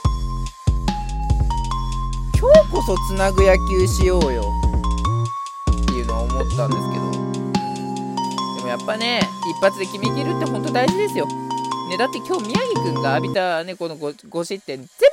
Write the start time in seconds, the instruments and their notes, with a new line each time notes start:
0.05 808-style bass F1, synth bell C6, kick, closed hi-hat
0.46 closed hi-hat
0.67 808-style bass F1, kick, closed hi-hat
0.88 synth bell G#5, snare, closed hi-hat
1.09 808-style bass G#1, closed hi-hat
1.30 808-style bass F1, kick, closed hi-hat
1.40 808-style bass F1, kick
1.50 synth bell A#5, closed hi-hat
1.57 closed hi-hat
1.64 closed hi-hat
1.71 synth bell C6, closed hi-hat
1.92 closed hi-hat
2.13 closed hi-hat
2.34 808-style bass F1, kick, closed hi-hat
2.54 synth bell C6, snare, closed hi-hat
2.75 synth bell A#5, closed hi-hat
2.82 closed hi-hat
2.89 closed hi-hat
2.96 synth bell C6, closed hi-hat
3.17 open hi-hat
3.38 808-style bass A#1, synth bell C#6, kick, closed hi-hat
3.80 808-style bass A#2, closed hi-hat
3.90 808-style bass A#1
4.01 808-style bass A#1, kick, closed hi-hat
4.21 synth bell A#5, snare, closed hi-hat
4.42 closed hi-hat
4.63 808-style bass A#1, kick, closed hi-hat
4.73 808-style bass A#1, kick
4.84 synth bell C6, closed hi-hat
4.91 closed hi-hat
4.98 closed hi-hat
5.05 808-style bass A#2, synth bell C#6, closed hi-hat
5.25 closed hi-hat
5.46 closed hi-hat
5.67 808-style bass A#1, kick, closed hi-hat
5.72 closed hi-hat
5.78 closed hi-hat
5.83 closed hi-hat
5.88 synth bell C#6, snare, closed hi-hat
5.93 closed hi-hat
5.98 closed hi-hat
6.04 closed hi-hat
6.09 synth bell C6, cross-stick, closed hi-hat
6.19 closed hi-hat
6.30 synth bell C#6, closed hi-hat
6.40 cross-stick
6.50 808-style bass C#3, open hi-hat
6.69 grand piano C3 G#3 F4, synth bell C6, closed hi-hat
6.74 grand piano G3
7.13 closed hi-hat
7.34 closed hi-hat
7.54 synth bell G#5, snare, closed hi-hat
7.76 closed hi-hat
7.96 closed hi-hat
8.17 synth bell A#5, closed hi-hat
8.24 closed hi-hat
8.31 closed hi-hat
8.38 synth bell C6, closed hi-hat
8.59 closed hi-hat
8.80 closed hi-hat
9.01 closed hi-hat
9.21 synth bell C6, snare, closed hi-hat
9.42 synth bell A#5, closed hi-hat
9.49 closed hi-hat
9.56 closed hi-hat
9.63 synth bell C6, closed hi-hat
9.84 open hi-hat
10.02 grand piano C3 A#3 E4, synth bell C6, closed hi-hat
10.07 grand piano G4
10.46 closed hi-hat
10.67 closed hi-hat
10.88 synth bell A#5, snare, closed hi-hat
11.09 closed hi-hat
11.30 closed hi-hat
11.50 synth bell A#5, closed hi-hat
11.57 closed hi-hat
11.64 closed hi-hat
11.71 synth bell C6, closed hi-hat
11.92 closed hi-hat
12.13 closed hi-hat
12.34 closed hi-hat
12.39 closed hi-hat
12.44 closed hi-hat
12.50 closed hi-hat
12.55 synth bell C6, snare, closed hi-hat
12.60 closed hi-hat
12.65 closed hi-hat
12.70 grand piano C3, closed hi-hat
12.75 grand piano A#3 E4 A#4, synth bell A#5, cross-stick, closed hi-hat
12.86 closed hi-hat
12.96 synth bell C6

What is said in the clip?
こそつなぐ野球しようよ。っていうのは思ったんですけど。うん。でもやっぱね、一発で決めきるって本当大事ですよ。ね、だって今日宮城くんが浴びたね、この 5, 5失点、全